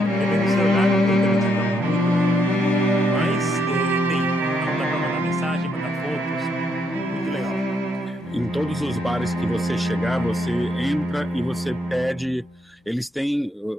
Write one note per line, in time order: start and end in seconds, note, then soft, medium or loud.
0.05 1.82 A#2 medium
0.05 1.79 G3 medium
0.05 0.50 A#3 medium
0.05 0.50 C#4 medium
0.48 0.95 C4 medium
0.94 1.83 A#3 medium
0.94 1.39 C#4 medium
1.37 1.81 D#4 medium
1.79 3.68 B2 medium
1.79 2.45 F3 medium
1.79 3.69 D4 medium
1.79 2.71 D4 medium
2.46 3.20 G3 medium
2.72 3.21 D4 medium
3.18 3.69 E3 medium
3.18 4.68 G4 medium
3.67 5.72 C3 medium
3.67 4.39 F3 medium
3.67 4.65 C4 medium
4.40 5.20 D#3 medium
4.65 5.20 G3 medium
4.65 5.76 F4 medium
5.18 5.74 F3 medium
5.18 5.75 G#3 soft
5.75 7.92 C3 medium
5.75 6.95 E3 medium
5.75 6.34 A#3 soft
5.75 6.91 E4 soft
6.33 6.95 C4 soft
6.93 8.25 G3 medium
6.93 7.58 E4 soft
6.93 7.94 E4 soft
8.25 11.96 F2 medium
8.25 11.96 F3 medium
8.25 11.96 G#3 soft
8.25 11.96 C4 medium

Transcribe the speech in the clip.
levando o celular, a internet fica muito lenta. Mas é, tem, então dá para mandar mensagem, mandar fotos, muito legal. Em todos os bares que você chegar, você entra e você pede. Eles têm.